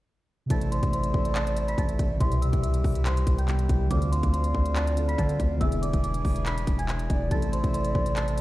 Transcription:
0.46 C3 A3
0.50 A1 A3 C4 E4 A4 D5 A5 A6, kick, closed hi-hat
0.61 closed hi-hat
0.72 C5 C6, closed hi-hat
0.83 A1, kick, closed hi-hat
0.93 C5 C6, closed hi-hat
1.04 closed hi-hat
1.14 A1, kick
1.25 closed hi-hat
1.35 A5 A6, clap, closed hi-hat
1.47 closed hi-hat
1.57 closed hi-hat
1.68 B5 B6, closed hi-hat
1.78 A1 A5 A6, kick, closed hi-hat
1.89 closed hi-hat
1.99 A1, kick, closed hi-hat
2.17 C2 B2 C3 E3 G3 C5 E5 C6, kick, closed hi-hat
2.22 E4 G4
2.32 closed hi-hat
2.42 E5 E6, closed hi-hat
2.53 C2, kick, closed hi-hat
2.63 E5 E6, closed hi-hat
2.74 closed hi-hat
2.84 C2, kick, open hi-hat
2.95 closed hi-hat
3.05 C5 C6, clap, closed hi-hat
3.17 closed hi-hat
3.27 C2, kick, closed hi-hat
3.38 G5 G6, closed hi-hat
3.47 C3 B3 E4 G4, clap, closed hi-hat
3.59 closed hi-hat
3.69 C2, kick, closed hi-hat
3.87 D2 D3 C4 F4 D5 D6, kick, closed hi-hat
3.91 F4 A4 D5
4.02 closed hi-hat
4.12 C5 C6, closed hi-hat
4.23 D2, kick, closed hi-hat
4.33 C5 C6, closed hi-hat
4.44 closed hi-hat
4.55 D2, kick
4.66 closed hi-hat
4.76 A5 A6, clap, closed hi-hat
4.87 closed hi-hat
4.95 D3 C4 F4 A4, closed hi-hat
5.08 B5 B6, closed hi-hat
5.18 D3 A5 A6, kick, closed hi-hat
5.29 closed hi-hat
5.40 D2, kick, closed hi-hat
5.57 D3 B3 D4 G#4 E6
5.61 E1 E3 E4 G#4 E5, kick, closed hi-hat
5.72 closed hi-hat
5.82 D5 D6, closed hi-hat
5.93 E1, kick, closed hi-hat
6.03 D5 D6, closed hi-hat
6.14 closed hi-hat
6.25 E1, kick, open hi-hat
6.36 closed hi-hat
6.46 B5 B6, clap, closed hi-hat
6.58 closed hi-hat
6.67 E1, kick, closed hi-hat
6.79 G#5 G#6, closed hi-hat
6.88 E5, clap, closed hi-hat
6.99 closed hi-hat
7.10 E1 D5, kick, closed hi-hat
7.27 C3 A3
7.31 A1 A3 C4 E4 A4 A5 A6, kick, closed hi-hat
7.42 closed hi-hat
7.52 C5 C6, closed hi-hat
7.64 A1, kick, closed hi-hat
7.74 C5 C6, closed hi-hat
7.85 closed hi-hat
7.95 A1, kick
8.06 closed hi-hat
8.16 A5 A6, clap, closed hi-hat
8.28 closed hi-hat

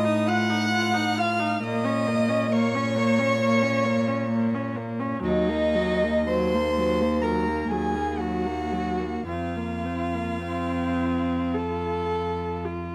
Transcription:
Already playing: A2 D#5 D#6
0.05 D#4
0.27 F4 F#5 F#6
0.50 D#4
0.71 F4
0.94 D#4
1.17 F4 F5 F6
1.40 D#4
1.62 A#2 A#3 D#5 D#6
1.84 C#4
2.07 A#3
2.29 C#4
2.52 A#3 C#5 C#6
2.75 C#4
2.96 A#3
3.19 C#4
3.40 A#3
3.62 C#4
3.85 A#3
4.07 C#4
4.31 A#3
4.55 C#4
4.76 A#3
5.00 C#4
5.23 D#2 F#3 D#4 D#5
5.49 A#3
5.75 F#3
6.03 A#3
6.28 F#3 C5 C6
6.55 A#3
6.78 F#3
7.01 A#3
7.22 F#3 A#4 A#5
7.48 A#3
7.68 F#3 G#4 G#5
7.96 A#3
8.18 F#3 F#4 F#5
8.46 A#3
8.72 F#3
9.00 A#3
9.26 F2 C4 F4 F5
9.57 A#3
9.85 C4
10.15 A#3
10.43 C4
11.54 A4
12.65 F4

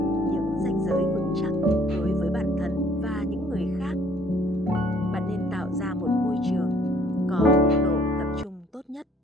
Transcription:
Already playing: A1 G3 C#4 D4 A5
0.24 C#4
0.59 G3
0.91 C#4 C#5
1.29 G3
1.63 D2 D5
2.04 F#3
2.41 C#4
2.77 D4
3.16 C#4
3.54 F#3
3.91 C#4
4.29 F#3
4.66 A2 F#5 A5
4.72 C#6 F#6
5.01 F#3
5.37 C#4
5.73 D4
6.06 B3 C#4
6.46 F#3
6.82 C#4
7.17 F#3
7.38 D2 E4 A4
7.44 D4 C#5 F#5

